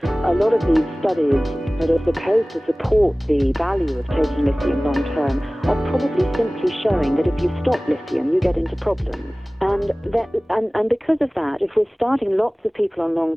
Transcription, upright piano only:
X:1
M:4/4
L:1/16
Q:"Swing 16ths" 1/4=86
K:Edor
V:1 name="Upright piano"
[E,B,DFGA]2 z [E,B,DFGB]3 z [E,B,DFGB]6 z3 | z6 z [B,,B,CDA]2 z [B,,B,CDB]4- [B,,B,CDB] z | [E,B,DFGA]2 z [E,B,DFGB]3 z [E,B,DFGA]6 z3 | z6 z [B,,B,DAc] z2 [E,B,FGd]4- [E,B,FGd] z |]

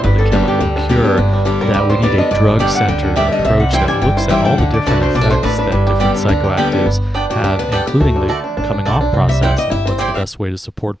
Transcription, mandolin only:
X:1
M:4/4
L:1/8
Q:"Swing" 1/4=211
K:G
V:1 name="Mandolin"
z8 | z8 | z2 [B,Gdg] z3 [B,Gdg] z | z2 [CEcg] z3 [CEcg] z |
z2 [A,Fda] z3 [A,Fda] z | z2 [B,Gdg] z3 [B,Gdg] z | z2 [B,Gdg] z3 [B,Gdg] z | z2 [A,Fda] z3 [A,Fda] z |
z2 [CEcg] z3 [CEcg] z |]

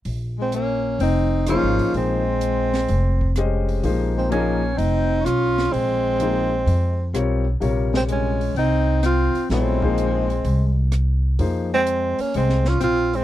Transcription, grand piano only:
X:1
M:4/4
L:1/8
Q:"Swing" 1/4=127
K:Bbdor
V:1 name="Grand piano"
z6 [F,B,EAc]2- | [F,B,EAc] z4 z [A,DGce]2 | [F,B,EAc]2 [F,B,EAe] z4 z | z2 [F,B,EAc] z3 [G,CFBd] z |
[C,G,FBd]3 z4 z | [_G,_C=E=Ad] [F,B,_E_A=c]2 z4 z | [F,B,EAc] z6 z |]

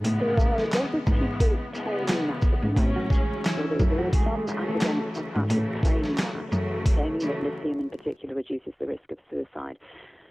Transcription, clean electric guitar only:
X:1
M:4/4
L:1/16
Q:"Swing 16ths" 1/4=88
K:F#m
V:1 name="Clean electric guitar"
z16 | z [F,F] [G,G]2 [E,E]3 [F,F] [G,G]3 [A,A]2 z3 | z16 |]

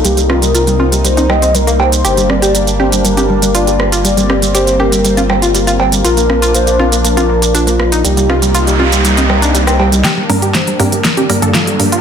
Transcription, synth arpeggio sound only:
X:1
M:4/4
L:1/16
Q:1/4=120
K:Gm
V:1 name="Synth arpeggio sound" clef=bass
G, G, F G, F G, F G, G, E G, C G, B, G, G, | G G, G, G G, G, G G, G, G G, G, F G, G, F | G, G, G G, G G, G G, G, F G, F G, F G, G, | F B, B, F B, B, F B, B, F B, B, D B, B, E |
G, G, F G, F G, F G, G, E G, D G, C G, G, | G G, G, G G, G, G G, G, G G, G, F G, G, F |]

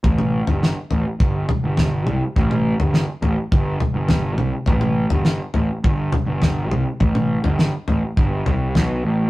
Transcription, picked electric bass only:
X:1
M:4/4
L:1/16
Q:1/4=103
K:Am
V:1 name="Picked electric bass" clef=bass
A,,,3 G,,,2 z A,,, z G,,,2 z G,,,3 C,, z | A,,,3 G,,,2 z A,,, z G,,,2 z G,,,3 C,, z | A,,,3 G,,,2 z A,,, z G,,,2 z G,,,3 C,, z | A,,,3 G,,,2 z A,,, z G,,,2 C,,2 B,,,2 A,,,2 |]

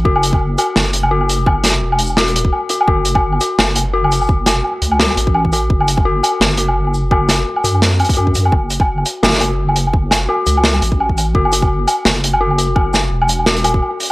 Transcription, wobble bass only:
X:1
M:4/4
L:1/8
Q:"Swing 16ths" 1/4=170
K:F#m
V:1 name="Wobble bass" clef=bass
F,,,3 z F,,,4- | F,,,2 E,,,4 z2 | F,,,3 z F,,,4- | F,,,2 z C,,2 A,,,3 |
F,,,3 z F,,,4- | F,,,2 z F,,4 F,, | F,,,3 z F,,,4- | F,,,2 z C,,2 A,,,3 |
F,,,3 z F,,,4- | F,,,2 E,,,4 z2 |]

